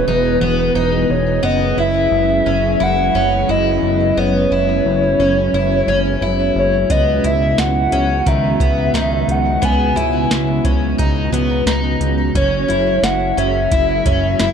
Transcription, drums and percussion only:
6.90 kick medium
6.90 closed hi-hat medium
7.24 closed hi-hat soft
7.58 snare loud
7.58 closed hi-hat medium
7.92 closed hi-hat soft
8.26 kick medium
8.26 closed hi-hat medium
8.60 kick medium
8.60 closed hi-hat medium
8.95 snare loud
8.95 closed hi-hat medium
9.29 closed hi-hat soft
9.62 kick medium
9.62 closed hi-hat medium
9.97 closed hi-hat soft
10.31 snare loud
10.31 closed hi-hat medium
10.65 kick medium
10.65 closed hi-hat soft
10.99 kick medium
10.99 closed hi-hat medium
11.34 closed hi-hat medium
11.67 snare loud
11.67 closed hi-hat medium
12.01 closed hi-hat soft
12.35 kick medium
12.35 closed hi-hat medium
12.70 closed hi-hat soft
13.04 snare loud
13.04 closed hi-hat medium
13.38 closed hi-hat soft
13.72 kick medium
13.72 closed hi-hat medium
14.05 kick medium
14.05 closed hi-hat medium
14.39 snare medium
14.39 closed hi-hat medium

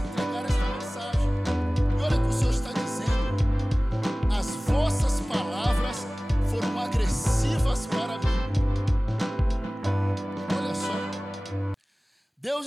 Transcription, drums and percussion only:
0.05 snare soft
0.18 snare loud
0.18 clap loud
0.18 closed hi-hat medium
0.48 kick medium
0.48 closed hi-hat medium
0.80 closed hi-hat loud
1.01 closed hi-hat soft
1.13 kick medium
1.13 closed hi-hat medium
1.45 snare loud
1.45 clap loud
1.45 closed hi-hat medium
1.76 kick medium
1.76 closed hi-hat medium
2.10 kick loud
2.10 closed hi-hat medium
2.42 kick loud
2.42 closed hi-hat medium
2.76 snare loud
2.76 clap loud
2.76 closed hi-hat medium
3.06 kick loud
3.06 closed hi-hat medium
3.38 kick medium
3.38 closed hi-hat loud
3.59 closed hi-hat soft
3.71 kick medium
3.71 closed hi-hat medium
3.92 snare soft
4.03 snare loud
4.03 clap loud
4.03 closed hi-hat medium
4.23 kick medium
4.34 closed hi-hat medium
4.68 kick loud
4.68 closed hi-hat medium
5.00 kick loud
5.00 closed hi-hat medium
5.21 snare soft
5.34 snare loud
5.34 clap medium
5.34 closed hi-hat medium
5.64 kick loud
5.64 closed hi-hat medium
5.97 closed hi-hat loud
6.18 closed hi-hat medium
6.29 kick medium
6.29 closed hi-hat medium
6.62 snare loud
6.62 clap loud
6.62 closed hi-hat medium
6.92 kick medium
6.92 closed hi-hat medium
7.26 kick loud
7.26 closed hi-hat medium
7.58 kick loud
7.58 closed hi-hat medium
7.92 snare loud
7.92 clap medium
7.92 closed hi-hat medium
8.22 kick loud
8.22 closed hi-hat medium
8.55 kick medium
8.55 closed hi-hat loud
8.76 closed hi-hat soft
8.87 kick medium
8.87 closed hi-hat medium
9.08 snare soft
9.20 snare loud
9.20 clap loud
9.20 closed hi-hat medium
9.39 kick loud
9.50 closed hi-hat medium
9.84 closed hi-hat medium
10.17 closed hi-hat medium
10.37 snare soft
10.50 snare loud
10.50 clap loud
10.50 closed hi-hat loud
10.80 closed hi-hat medium
11.13 closed hi-hat loud
11.34 closed hi-hat medium
11.46 closed hi-hat medium

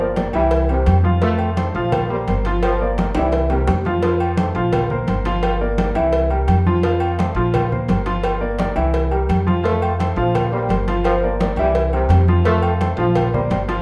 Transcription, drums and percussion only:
0.16 cowbell medium
0.16 high conga loud
0.16 low agogo medium
0.33 high conga soft
0.33 low agogo loud
0.51 cowbell loud
0.51 high conga soft
0.69 high conga soft
0.69 low agogo medium
0.86 cowbell medium
0.86 high conga medium
0.86 low timbale medium
0.86 low agogo loud
1.05 high conga medium
1.22 cowbell loud
1.22 high conga soft
1.39 high conga soft
1.39 low agogo loud
1.57 cowbell medium
1.57 high conga loud
1.57 low agogo medium
1.92 cowbell loud
1.92 high conga soft
1.92 low conga medium
1.92 low agogo loud
2.10 high conga soft
2.27 cowbell medium
2.27 high conga medium
2.27 low agogo medium
2.45 cowbell medium
2.45 high conga soft
2.63 cowbell loud
2.63 high conga soft
2.63 low agogo loud
2.82 high conga soft
2.98 cowbell medium
2.98 high conga loud
2.98 low agogo medium
3.15 high conga soft
3.15 high timbale loud
3.15 low agogo loud
3.32 cowbell loud
3.32 high conga soft
3.32 high timbale medium
3.50 high conga soft
3.50 low timbale medium
3.50 low agogo medium
3.67 cowbell medium
3.67 high conga medium
3.67 low timbale loud
3.67 low agogo loud
3.85 high conga medium
3.85 low timbale medium
4.03 cowbell loud
4.03 high conga soft
4.20 high conga soft
4.20 low agogo loud
4.37 cowbell medium
4.37 high conga loud
4.37 low agogo medium
4.73 cowbell loud
4.73 high conga soft
4.73 low conga medium
4.73 low agogo loud
4.90 high conga soft
4.90 low conga medium
5.07 cowbell medium
5.07 high conga medium
5.07 low agogo medium
5.25 cowbell medium
5.25 high conga soft
5.43 cowbell loud
5.43 high conga soft
5.43 low agogo loud
5.61 high conga soft
5.78 cowbell medium
5.78 high conga loud
5.78 low agogo medium
5.95 high conga soft
5.95 low agogo loud
6.13 cowbell loud
6.13 high conga soft
6.30 high conga soft
6.30 low agogo medium
6.48 cowbell medium
6.48 high conga medium
6.48 low agogo loud
6.67 high conga medium
6.83 cowbell loud
6.83 high conga soft
7.00 high conga soft
7.00 low agogo loud
7.19 cowbell medium
7.19 high conga loud
7.19 low agogo medium
7.54 cowbell loud
7.54 high conga soft
7.54 low conga medium
7.54 low agogo loud
7.72 high conga soft
7.72 low conga medium
7.89 cowbell medium
7.89 high conga medium
7.89 low timbale medium
7.89 low agogo medium
8.06 cowbell medium
8.06 high conga soft
8.23 cowbell loud
8.23 high conga soft
8.23 low agogo loud
8.42 high conga soft
8.59 cowbell medium
8.59 high conga loud
8.59 low agogo medium
8.76 high conga soft
8.76 low agogo loud
8.94 cowbell loud
8.94 high conga soft
9.11 high conga soft
9.11 low agogo loud
9.29 cowbell medium
9.29 high conga medium
9.29 low agogo loud
9.48 high conga medium
9.65 cowbell loud
9.65 high conga soft
9.82 high conga soft
9.82 low agogo loud
10.00 cowbell medium
10.00 high conga loud
10.00 low agogo medium
10.35 cowbell loud
10.35 high conga soft
10.35 low conga medium
10.35 low agogo loud
10.53 high conga soft
10.70 cowbell medium
10.70 high conga medium
10.70 low agogo medium
10.88 cowbell medium
10.88 high conga soft
11.04 cowbell loud
11.04 high conga soft
11.04 low agogo loud
11.23 high conga soft
11.40 cowbell medium
11.40 high conga loud
11.40 low agogo medium
11.57 high conga soft
11.57 low agogo loud
11.75 cowbell loud
11.75 high conga soft
11.93 high conga soft
11.93 low agogo medium
12.10 cowbell medium
12.10 high conga medium
12.10 low timbale medium
12.10 low agogo loud
12.28 high conga medium
12.45 cowbell loud
12.45 high conga soft
12.62 high conga soft
12.62 low agogo loud
12.81 cowbell medium
12.81 high conga loud
12.81 low agogo medium
13.15 cowbell loud
13.15 high conga soft
13.15 low conga medium
13.15 low agogo loud
13.34 high conga soft
13.34 low conga medium
13.51 cowbell medium
13.51 high conga medium
13.51 low timbale medium
13.51 low agogo medium
13.69 cowbell medium
13.69 high conga soft

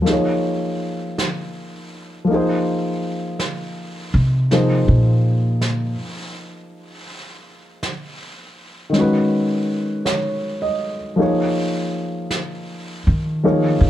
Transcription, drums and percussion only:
0.06 brush sweep soft
0.06 snare soft
1.18 brush sweep soft
1.18 snare soft
2.29 brush sweep soft
3.39 brush sweep soft
3.39 snare soft
4.51 brush sweep soft
4.51 snare soft
5.61 brush sweep soft
5.61 snare soft
6.72 brush sweep soft
7.83 brush sweep soft
7.83 snare soft
8.94 brush sweep soft
8.94 snare soft
10.06 brush sweep soft
10.06 snare soft
11.17 brush sweep soft
12.31 brush sweep soft
12.31 snare soft
13.44 brush sweep soft

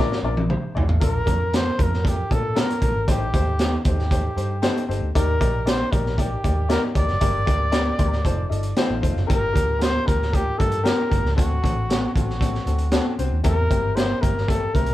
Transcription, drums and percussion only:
0.12 snare soft
0.37 high tom medium
0.50 mid tom medium
0.77 floor tom medium
0.89 floor tom medium
1.01 kick loud
1.01 closed hi-hat medium
1.27 kick medium
1.27 closed hi-hat medium
1.54 snare loud
1.54 closed hi-hat medium
1.79 kick medium
1.79 closed hi-hat medium
1.94 snare soft
2.05 kick medium
2.05 closed hi-hat medium
2.31 kick medium
2.31 closed hi-hat soft
2.56 snare loud
2.56 closed hi-hat medium
2.70 closed hi-hat soft
2.82 kick medium
2.82 closed hi-hat medium
3.08 kick loud
3.08 closed hi-hat medium
3.34 kick medium
3.34 closed hi-hat medium
3.59 snare medium
3.59 closed hi-hat medium
3.85 kick medium
3.85 closed hi-hat medium
3.99 snare soft
4.11 kick medium
4.11 closed hi-hat medium
4.38 closed hi-hat medium
4.63 snare loud
4.63 closed hi-hat medium
4.77 closed hi-hat soft
4.91 closed hi-hat medium
5.15 kick medium
5.15 closed hi-hat medium
5.41 kick medium
5.41 closed hi-hat medium
5.67 snare loud
5.67 closed hi-hat medium
5.93 kick medium
5.93 closed hi-hat medium
6.06 snare soft
6.18 kick medium
6.18 closed hi-hat medium
6.44 kick medium
6.44 closed hi-hat medium
6.70 snare loud
6.70 closed hi-hat medium
6.95 kick medium
6.95 closed hi-hat medium
7.08 snare soft
7.21 kick medium
7.21 closed hi-hat medium
7.47 kick medium
7.47 closed hi-hat medium
7.72 snare loud
7.72 closed hi-hat medium
7.99 kick medium
7.99 closed hi-hat medium
8.13 snare soft
8.25 kick medium
8.25 closed hi-hat medium
8.52 closed hi-hat medium
8.63 closed hi-hat soft
8.77 snare loud
8.77 closed hi-hat medium
9.03 kick medium
9.03 closed hi-hat medium
9.17 snare soft
9.30 kick loud
9.30 closed hi-hat medium
9.56 kick medium
9.56 closed hi-hat medium
9.81 snare medium
9.81 closed hi-hat medium
10.08 kick medium
10.08 closed hi-hat medium
10.22 snare soft
10.33 kick medium
10.33 closed hi-hat medium
10.60 kick medium
10.60 closed hi-hat medium
10.72 closed hi-hat soft
10.85 snare loud
10.85 closed hi-hat medium
11.12 kick medium
11.12 closed hi-hat medium
11.26 snare soft
11.38 kick medium
11.38 closed hi-hat medium
11.64 kick medium
11.64 closed hi-hat medium
11.90 snare loud
11.90 closed hi-hat medium
12.16 kick medium
12.16 closed hi-hat medium
12.30 snare soft
12.41 kick medium
12.41 closed hi-hat medium
12.55 snare soft
12.67 closed hi-hat medium
12.79 closed hi-hat soft
12.92 snare loud
12.92 closed hi-hat medium
13.19 closed hi-hat medium
13.44 kick loud
13.44 closed hi-hat medium
13.71 kick medium
13.71 closed hi-hat medium
13.97 snare medium
13.97 closed hi-hat medium
14.23 kick medium
14.23 closed hi-hat medium
14.38 snare soft
14.48 kick medium
14.48 closed hi-hat medium
14.75 kick medium
14.75 closed hi-hat medium
14.86 closed hi-hat soft

